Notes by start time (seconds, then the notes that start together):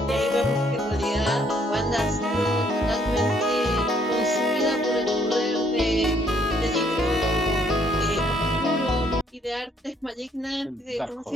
Already playing: C#2 G#3 C#4 E4 G#4
0.08 C#4
0.30 G#3 C#4 E4 G#4
0.43 C#3
0.54 C#3 G#3 C#4 E4 G#4
0.78 G#3 C#4 E4 G#4 F#5
0.91 C#2
1.02 G#3 C#4 E4 B4 G#5
1.14 C#2
1.25 C#3 G#3 C#4 E4 B4
1.38 A5
1.49 G#3 C#4 E4 G#4 B5
1.73 G1 G#3 C#4 E4 G#4
1.97 G#1 G#3 B3 D#4 G#4
2.20 G#3 B3 D#4 E4 G#4
2.33 G#2
2.44 G#2 G#3 B3 D#4 G#4
2.68 G#3 B3 D#4 F#4
2.81 G#1
2.92 G#3 B3 D#4 G#4
3.05 G#1
3.16 G#2 G#3 B3 D#4 G#4
3.30 F#4
3.40 G#3 B3 D#4 G#4
3.64 A#1 G#3 B3 D#4 G#4
3.78 E4
3.87 G#3 B3 D#4 F#4
4.11 G#3 B3 D#4 F#4
4.35 G#3 B3 D#4 F#4
4.59 G#3 B3 D#4 G#4
4.83 G#3 B3 D#4 F#4
5.06 G#3 B3 D#4 F#4
5.30 G#3 B3 D#4 F#4
5.54 G#3 B3 D#4 F#4
5.78 A1 E3 A3 C#4 E4
6.02 A1 E3 A3 C#4 D#4 F#4
6.26 G#1 E3 A3 C#4 F#4 G#4
6.50 A1 E3 A3 C#4 E4 F#4
6.73 E3 A3 C#4 E4
6.97 B1 E3 A3 C#4 E4 F#4
7.21 A1 E3 A3 C#4 E4
7.45 G1 E3 A3 C#4 E4
7.68 G#1 E3 G#3 B3 E4 G#4
7.92 G#1 E3 G#3 B3 E4
8.16 F#1 E3 G#3 B3 E4
8.40 G#1 E3 G#3 B3 E4
8.63 E3 G#3 B3 E4
8.87 B1 E3 G#3 B3 F#4
9.11 G#1 E3 G#3 B3 E4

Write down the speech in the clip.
Y ahí vemos que en realidad Wanda ha sido totalmente consumida por el poder de este libro eh, oscuro y de artes malignas, de- ¿cómo se Darkhold.